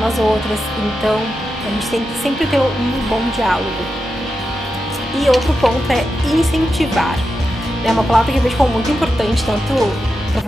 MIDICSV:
0, 0, Header, 1, 4, 480
1, 0, Start_track
1, 0, Tempo, 481928
1, 1611, Time_signature, 4, 2, 24, 8
1, 10377, End_track
2, 0, Start_track
2, 0, Title_t, "Distorted electric guitar"
2, 0, Program_c, 0, 30
2, 0, Note_on_c, 0, 36, 87
2, 0, Note_on_c, 0, 43, 108
2, 0, Note_on_c, 0, 48, 107
2, 392, Note_off_c, 0, 36, 0
2, 399, Note_off_c, 0, 43, 0
2, 399, Note_off_c, 0, 48, 0
2, 411, Note_on_c, 0, 48, 87
2, 425, Note_on_c, 0, 43, 76
2, 432, Note_on_c, 0, 36, 73
2, 1117, Note_off_c, 0, 48, 0
2, 1123, Note_off_c, 0, 36, 0
2, 1123, Note_off_c, 0, 43, 0
2, 1135, Note_on_c, 0, 36, 89
2, 1151, Note_on_c, 0, 43, 94
2, 1154, Note_on_c, 0, 48, 96
2, 1598, Note_off_c, 0, 36, 0
2, 1607, Note_off_c, 0, 43, 0
2, 1608, Note_off_c, 0, 48, 0
2, 1615, Note_on_c, 0, 39, 106
2, 1628, Note_on_c, 0, 46, 99
2, 1639, Note_on_c, 0, 51, 105
2, 2326, Note_off_c, 0, 46, 0
2, 2333, Note_off_c, 0, 51, 0
2, 2337, Note_on_c, 0, 51, 97
2, 2347, Note_on_c, 0, 46, 87
2, 2354, Note_off_c, 0, 39, 0
2, 2358, Note_on_c, 0, 39, 78
2, 3037, Note_off_c, 0, 39, 0
2, 3040, Note_off_c, 0, 51, 0
2, 3046, Note_off_c, 0, 46, 0
2, 3049, Note_on_c, 0, 39, 83
2, 3060, Note_on_c, 0, 46, 88
2, 3068, Note_on_c, 0, 51, 99
2, 3514, Note_off_c, 0, 39, 0
2, 3522, Note_off_c, 0, 46, 0
2, 3526, Note_off_c, 0, 51, 0
2, 3526, Note_on_c, 0, 39, 96
2, 3541, Note_on_c, 0, 46, 96
2, 3546, Note_on_c, 0, 51, 113
2, 4229, Note_off_c, 0, 51, 0
2, 4235, Note_off_c, 0, 39, 0
2, 4241, Note_on_c, 0, 51, 101
2, 4243, Note_off_c, 0, 46, 0
2, 4257, Note_on_c, 0, 46, 79
2, 4265, Note_on_c, 0, 39, 78
2, 4949, Note_off_c, 0, 39, 0
2, 4953, Note_off_c, 0, 51, 0
2, 4958, Note_off_c, 0, 46, 0
2, 4961, Note_on_c, 0, 39, 77
2, 4970, Note_on_c, 0, 46, 83
2, 4980, Note_on_c, 0, 51, 93
2, 5428, Note_off_c, 0, 46, 0
2, 5433, Note_off_c, 0, 39, 0
2, 5440, Note_on_c, 0, 46, 94
2, 5442, Note_off_c, 0, 51, 0
2, 5453, Note_on_c, 0, 53, 107
2, 5464, Note_on_c, 0, 58, 100
2, 6149, Note_off_c, 0, 58, 0
2, 6153, Note_on_c, 0, 58, 87
2, 6162, Note_off_c, 0, 53, 0
2, 6166, Note_on_c, 0, 53, 84
2, 6176, Note_off_c, 0, 46, 0
2, 6180, Note_on_c, 0, 46, 71
2, 6861, Note_off_c, 0, 46, 0
2, 6868, Note_off_c, 0, 58, 0
2, 6873, Note_on_c, 0, 46, 88
2, 6874, Note_off_c, 0, 53, 0
2, 6890, Note_on_c, 0, 53, 84
2, 6897, Note_on_c, 0, 58, 89
2, 7348, Note_off_c, 0, 46, 0
2, 7356, Note_off_c, 0, 53, 0
2, 7360, Note_off_c, 0, 58, 0
2, 7365, Note_on_c, 0, 46, 105
2, 7376, Note_on_c, 0, 53, 98
2, 7386, Note_on_c, 0, 58, 104
2, 8073, Note_off_c, 0, 46, 0
2, 8078, Note_off_c, 0, 53, 0
2, 8081, Note_off_c, 0, 58, 0
2, 8093, Note_on_c, 0, 58, 89
2, 8103, Note_on_c, 0, 53, 79
2, 8116, Note_on_c, 0, 46, 73
2, 8790, Note_off_c, 0, 46, 0
2, 8796, Note_off_c, 0, 58, 0
2, 8801, Note_off_c, 0, 53, 0
2, 8802, Note_on_c, 0, 46, 79
2, 8816, Note_on_c, 0, 53, 89
2, 8824, Note_on_c, 0, 58, 99
2, 9268, Note_off_c, 0, 46, 0
2, 9272, Note_on_c, 0, 44, 103
2, 9277, Note_off_c, 0, 53, 0
2, 9281, Note_off_c, 0, 58, 0
2, 9287, Note_on_c, 0, 51, 100
2, 9293, Note_on_c, 0, 56, 102
2, 9983, Note_off_c, 0, 44, 0
2, 9991, Note_off_c, 0, 51, 0
2, 9991, Note_off_c, 0, 56, 0
2, 10003, Note_on_c, 0, 56, 91
2, 10014, Note_on_c, 0, 51, 85
2, 10027, Note_on_c, 0, 44, 80
2, 10377, Note_off_c, 0, 44, 0
2, 10377, Note_off_c, 0, 51, 0
2, 10377, Note_off_c, 0, 56, 0
2, 10377, End_track
3, 0, Start_track
3, 0, Title_t, "Picked electric bass"
3, 0, Program_c, 1, 34
3, 5443, Note_on_c, 1, 34, 98
3, 5635, Note_off_c, 1, 34, 0
3, 5690, Note_on_c, 1, 34, 93
3, 5879, Note_off_c, 1, 34, 0
3, 5933, Note_on_c, 1, 34, 91
3, 6121, Note_off_c, 1, 34, 0
3, 6168, Note_on_c, 1, 34, 92
3, 6358, Note_off_c, 1, 34, 0
3, 6408, Note_on_c, 1, 34, 95
3, 6598, Note_off_c, 1, 34, 0
3, 6649, Note_on_c, 1, 34, 88
3, 6838, Note_off_c, 1, 34, 0
3, 6891, Note_on_c, 1, 41, 102
3, 7079, Note_off_c, 1, 41, 0
3, 7130, Note_on_c, 1, 34, 92
3, 7319, Note_off_c, 1, 34, 0
3, 7365, Note_on_c, 1, 34, 105
3, 7555, Note_off_c, 1, 34, 0
3, 7618, Note_on_c, 1, 34, 97
3, 7803, Note_off_c, 1, 34, 0
3, 7853, Note_on_c, 1, 34, 83
3, 8040, Note_off_c, 1, 34, 0
3, 8087, Note_on_c, 1, 34, 88
3, 8276, Note_off_c, 1, 34, 0
3, 8327, Note_on_c, 1, 34, 101
3, 8516, Note_off_c, 1, 34, 0
3, 8564, Note_on_c, 1, 34, 97
3, 8754, Note_off_c, 1, 34, 0
3, 8810, Note_on_c, 1, 41, 108
3, 8997, Note_off_c, 1, 41, 0
3, 9039, Note_on_c, 1, 34, 93
3, 9230, Note_off_c, 1, 34, 0
3, 9279, Note_on_c, 1, 32, 101
3, 9470, Note_off_c, 1, 32, 0
3, 9522, Note_on_c, 1, 32, 105
3, 9712, Note_off_c, 1, 32, 0
3, 9759, Note_on_c, 1, 32, 95
3, 9950, Note_off_c, 1, 32, 0
3, 9996, Note_on_c, 1, 32, 96
3, 10187, Note_off_c, 1, 32, 0
3, 10242, Note_on_c, 1, 32, 88
3, 10377, Note_off_c, 1, 32, 0
3, 10377, End_track
4, 0, Start_track
4, 0, Title_t, "Drums"
4, 5445, Note_on_c, 9, 49, 108
4, 5448, Note_on_c, 9, 36, 115
4, 5545, Note_off_c, 9, 49, 0
4, 5547, Note_off_c, 9, 36, 0
4, 5685, Note_on_c, 9, 51, 79
4, 5784, Note_off_c, 9, 51, 0
4, 5922, Note_on_c, 9, 38, 120
4, 5922, Note_on_c, 9, 51, 103
4, 6022, Note_off_c, 9, 38, 0
4, 6022, Note_off_c, 9, 51, 0
4, 6166, Note_on_c, 9, 51, 82
4, 6167, Note_on_c, 9, 36, 87
4, 6266, Note_off_c, 9, 51, 0
4, 6267, Note_off_c, 9, 36, 0
4, 6406, Note_on_c, 9, 51, 105
4, 6408, Note_on_c, 9, 36, 113
4, 6506, Note_off_c, 9, 51, 0
4, 6508, Note_off_c, 9, 36, 0
4, 6649, Note_on_c, 9, 36, 92
4, 6650, Note_on_c, 9, 51, 74
4, 6748, Note_off_c, 9, 36, 0
4, 6750, Note_off_c, 9, 51, 0
4, 6890, Note_on_c, 9, 38, 127
4, 6890, Note_on_c, 9, 51, 120
4, 6990, Note_off_c, 9, 38, 0
4, 6990, Note_off_c, 9, 51, 0
4, 7130, Note_on_c, 9, 36, 88
4, 7132, Note_on_c, 9, 51, 80
4, 7230, Note_off_c, 9, 36, 0
4, 7231, Note_off_c, 9, 51, 0
4, 7366, Note_on_c, 9, 51, 108
4, 7368, Note_on_c, 9, 36, 114
4, 7465, Note_off_c, 9, 51, 0
4, 7467, Note_off_c, 9, 36, 0
4, 7489, Note_on_c, 9, 38, 36
4, 7589, Note_off_c, 9, 38, 0
4, 7608, Note_on_c, 9, 51, 82
4, 7708, Note_off_c, 9, 51, 0
4, 7845, Note_on_c, 9, 38, 115
4, 7845, Note_on_c, 9, 51, 113
4, 7945, Note_off_c, 9, 38, 0
4, 7945, Note_off_c, 9, 51, 0
4, 8086, Note_on_c, 9, 36, 78
4, 8090, Note_on_c, 9, 51, 87
4, 8186, Note_off_c, 9, 36, 0
4, 8190, Note_off_c, 9, 51, 0
4, 8325, Note_on_c, 9, 51, 113
4, 8326, Note_on_c, 9, 36, 117
4, 8425, Note_off_c, 9, 36, 0
4, 8425, Note_off_c, 9, 51, 0
4, 8566, Note_on_c, 9, 36, 85
4, 8570, Note_on_c, 9, 51, 80
4, 8666, Note_off_c, 9, 36, 0
4, 8669, Note_off_c, 9, 51, 0
4, 8809, Note_on_c, 9, 38, 127
4, 8809, Note_on_c, 9, 51, 127
4, 8908, Note_off_c, 9, 38, 0
4, 8908, Note_off_c, 9, 51, 0
4, 9044, Note_on_c, 9, 36, 93
4, 9044, Note_on_c, 9, 51, 85
4, 9143, Note_off_c, 9, 36, 0
4, 9143, Note_off_c, 9, 51, 0
4, 9280, Note_on_c, 9, 51, 109
4, 9283, Note_on_c, 9, 36, 116
4, 9380, Note_off_c, 9, 51, 0
4, 9382, Note_off_c, 9, 36, 0
4, 9407, Note_on_c, 9, 38, 35
4, 9507, Note_off_c, 9, 38, 0
4, 9520, Note_on_c, 9, 51, 82
4, 9619, Note_off_c, 9, 51, 0
4, 9757, Note_on_c, 9, 38, 121
4, 9757, Note_on_c, 9, 51, 108
4, 9857, Note_off_c, 9, 38, 0
4, 9857, Note_off_c, 9, 51, 0
4, 9998, Note_on_c, 9, 51, 76
4, 10000, Note_on_c, 9, 36, 83
4, 10097, Note_off_c, 9, 51, 0
4, 10100, Note_off_c, 9, 36, 0
4, 10238, Note_on_c, 9, 51, 102
4, 10240, Note_on_c, 9, 36, 116
4, 10337, Note_off_c, 9, 51, 0
4, 10339, Note_off_c, 9, 36, 0
4, 10377, End_track
0, 0, End_of_file